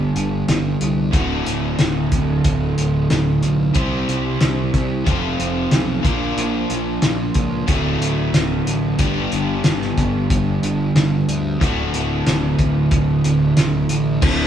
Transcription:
Already playing: G2 D3 G3 B3 D4 G4
0.16 G1, closed hi-hat
0.48 G1, snare, closed hi-hat
0.81 C2, closed hi-hat
1.11 D1 D2 A2 D3 A3 F#4, kick, closed hi-hat
1.46 D1, closed hi-hat
1.79 D1, snare, closed hi-hat
2.12 D1, kick, closed hi-hat
2.44 D1, kick, closed hi-hat
2.78 D1, closed hi-hat
3.10 D1, snare, closed hi-hat
3.42 B1, closed hi-hat
3.74 C2 C3 G3 C4 E4 G4 C5, kick, closed hi-hat
4.09 C2, closed hi-hat
4.41 C2, snare, closed hi-hat
4.74 C2, kick, closed hi-hat
5.04 F1 F2 C3 F3 A3 C4 F4, kick, closed hi-hat
5.40 F1, closed hi-hat
5.71 B1, snare, closed hi-hat
6.02 A#1 A#2 F3 A#3 D4 F4 A#4, kick, closed hi-hat
6.37 A#1, closed hi-hat
6.70 A#1, closed hi-hat
7.02 A#1, snare, closed hi-hat
7.34 C#2, kick, closed hi-hat
7.66 D1 D2 A2 D3 A3 F#4, kick, closed hi-hat
7.99 D1, closed hi-hat
8.32 D1, snare, closed hi-hat
8.67 A1, closed hi-hat
8.98 G1 G2 D3 G3 B3 D4 G4, kick, closed hi-hat
9.32 G1, closed hi-hat
9.64 G1, snare, closed hi-hat
9.81 snare
9.98 G1, kick, closed hi-hat
10.30 G1, kick, closed hi-hat
10.63 G1, closed hi-hat
10.95 G1, snare, closed hi-hat
11.28 D2, closed hi-hat
11.59 D1 D2 A2 D3 A3 F#4, kick, closed hi-hat
11.93 D1, closed hi-hat
12.27 D1, snare, closed hi-hat
12.59 D1, kick, closed hi-hat
12.91 D1, kick, closed hi-hat
13.24 D1, closed hi-hat
13.57 D1, snare, closed hi-hat
13.89 A1, closed hi-hat
14.21 D1 D2 A2 D3, kick, crash

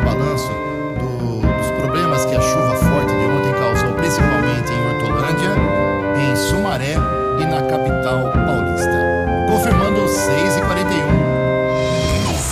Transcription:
0.00 C3 D#4 G4 D#5, frame drum
0.05 C5
0.49 D3
0.96 B2, frame drum
1.20 frame drum
1.40 C3 D#4 G4 C5, frame drum
1.89 D#4 D#5
2.13 C5
2.36 D5, frame drum
2.58 frame drum
2.72 C5
2.79 G2 D4 G4, frame drum
2.84 B4
3.07 C5
3.28 D4 B4
3.52 G4
3.74 G#4, frame drum
3.97 B4, frame drum
4.15 G#3 D4 F4 G#4
4.19 D3 F4, frame drum
4.42 B4
4.65 C5
5.11 F4 D5, frame drum
5.22 B4
5.34 frame drum
5.54 G2 D4 G4 C5, frame drum
5.67 C5
5.99 D4 G4 B4
6.49 frame drum
6.72 frame drum
6.92 C3 C4 G4 D#5
6.96 frame drum
7.39 C4 G4 G5
7.88 F5, frame drum
8.12 frame drum
8.24 D#5
8.31 F2 G#3 C4 F4, frame drum
8.36 C4 F5
8.77 G#3 C4 F4
8.81 C4 G#5
9.26 G5, frame drum
9.49 frame drum
9.63 F5
9.69 G2 C4 D4 D5, frame drum
9.83 C5
10.14 D4 G4 B4
10.27 B4
10.62 D4 G4, frame drum
10.85 B4, frame drum
11.08 C3 D#4 G4 C5, frame drum
12.03 frame drum
12.27 frame drum

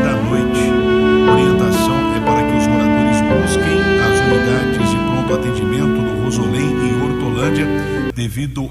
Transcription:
Already playing: C2 G2 A3 C4 E4
0.06 E4
0.30 D2 B3 F#4
0.55 A2
0.79 A3
1.02 D4
1.26 D2 F#3 A4
1.51 A2
1.74 A3 E4
1.99 D4
2.23 D2 D4 A4
2.48 A2
2.76 A3
3.02 D4
3.28 E2 G3 G4 C5
3.54 E3
3.79 G3
4.04 C4
4.27 D2 B3 B4
4.53 D3
4.78 G3 E4
5.04 D4
5.28 D2 A3 F#4 C5
5.54 A2
5.81 A3
6.08 D#4
6.33 G2 B3 F#4
6.63 D3
6.91 B3
7.18 D4
7.42 G2 D4 G4 B4
7.70 D3
7.96 B3 C4

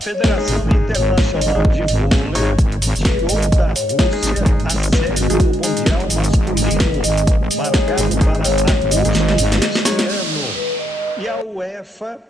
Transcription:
0.01 open hi-hat
0.14 C#5
0.24 G#3 D#4 G#4 C#5, kick, snare
0.38 G#3 D#4 G#4
0.48 G#1, open hi-hat
0.61 G#1
0.71 G#3 D#4 G#4, kick
0.94 G#1 C#5, open hi-hat
1.18 kick, snare
1.31 G#1
1.41 D#5, open hi-hat
1.55 G#1 G#3 D#4 G#4
1.65 G#1, kick
1.88 G#1, open hi-hat
2.11 G#1, kick, snare
2.35 G#1 G#3 D#4 C#5, open hi-hat
2.59 G#1 D#3 G#3 G#4 D#5, kick, closed hi-hat, cabasa
2.72 closed hi-hat
2.82 open hi-hat, cabasa
2.96 F#1, closed hi-hat, cabasa
3.05 B4, kick, snare, closed hi-hat, cabasa
3.19 closed hi-hat
3.29 G#1 D#5, open hi-hat, cabasa
3.42 D#5, closed hi-hat, cabasa
3.52 A1, kick, closed hi-hat, cabasa
3.76 C#5, open hi-hat, cabasa
3.89 C#5, closed hi-hat, cabasa
3.99 G#3 D#4 G#4, kick, snare, closed hi-hat, cabasa
4.13 G#3 D#4 G#4, closed hi-hat
4.23 G#1, open hi-hat, cabasa
4.36 G#1, closed hi-hat, cabasa
4.46 G#3 D#4 G#4, kick, closed hi-hat, cabasa
4.60 closed hi-hat
4.70 G#1, open hi-hat, cabasa
4.83 closed hi-hat, cabasa
4.93 B4, kick, snare, closed hi-hat, cabasa
5.07 G#1, closed hi-hat
5.16 F#4, open hi-hat, cabasa
5.30 G#1 G#3 D#4 G#4, closed hi-hat, cabasa
5.40 kick, closed hi-hat, cabasa
5.53 closed hi-hat
5.63 G#3 D#4 G#4, open hi-hat, cabasa
5.77 closed hi-hat, cabasa
5.86 F#1, kick, snare, closed hi-hat, cabasa
6.00 closed hi-hat
6.10 G#1, open hi-hat, cabasa
6.24 closed hi-hat, cabasa
6.33 G#1, kick, closed hi-hat, cabasa
6.47 closed hi-hat
6.57 open hi-hat, cabasa
6.71 F#1, closed hi-hat, cabasa
6.80 B4, kick, snare, closed hi-hat, cabasa
6.94 closed hi-hat
7.04 G#1 D#5, open hi-hat, cabasa
7.17 D#5, closed hi-hat, cabasa
7.27 A1, kick, closed hi-hat, cabasa
7.51 open hi-hat, cabasa
7.64 C#5, closed hi-hat, cabasa
7.74 G#3 D#4 G#4 C#5, kick, snare, closed hi-hat, cabasa
7.88 G#3 D#4 G#4, closed hi-hat
7.98 G#1, open hi-hat, cabasa
8.11 G#1, closed hi-hat, cabasa
8.21 G#3 D#4 G#4, kick, closed hi-hat, cabasa
8.35 closed hi-hat
8.44 G#1 C#5, open hi-hat, cabasa
8.58 closed hi-hat, cabasa
8.68 kick, snare, closed hi-hat, cabasa
8.81 G#1, closed hi-hat
8.91 D#5, open hi-hat, cabasa
9.05 G#1 G#3 D#4 G#4, closed hi-hat, cabasa
9.15 G#1, snare, closed hi-hat, cabasa
9.28 snare, closed hi-hat
9.38 G#1, open hi-hat, cabasa
9.52 snare, closed hi-hat, cabasa
9.62 snare, closed hi-hat, cabasa
9.75 snare, closed hi-hat
9.85 G#3 D#4 C#5, snare, open hi-hat, cabasa
9.99 snare, closed hi-hat, cabasa
10.09 D#3 G#3 G#4 D#5, downlifter
10.56 B4
10.79 D#5
10.92 D#5
11.26 C#5

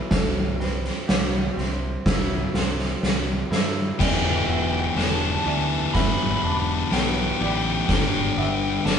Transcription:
Already playing: E3 B3 E4 G4 B4
0.10 C2 C3 A4, kick, snare
0.60 C4 B4, snare
0.85 snare
1.08 C2 G4, snare
1.57 C2 C4, snare
2.06 C2 E4, kick, snare
2.54 C2 C4 A4, snare
2.79 snare
3.02 C2 G3, snare
3.51 G2 E4 A4, snare
3.99 E1 E3 B3 E4 G4 D5 G5, kick, snare, crash
4.47 E1 B3 E5
4.96 E1 E3 B3 D4 E4 G4 A5, snare
5.45 D2 E3 B3 E4 G4 D5
5.93 G1 E3 B3 E4 G4 E5 B5, kick, snare
6.43 E1 D4
6.91 B1 E3 B3 E4 G4 G5, snare
7.40 A1 E3 B3 E4 G4 D5
7.88 G1 G3 B3 D4 G4 G5, kick, snare
8.37 G1 B3 E5
8.85 G1 G3 B3 D4 G4 A5, snare

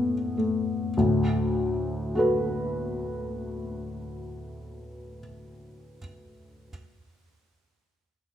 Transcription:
Already playing: A2 A3 B3 C#4 E4 A4
0.37 A3
0.97 D2 A2
2.15 F#4 A4 B4

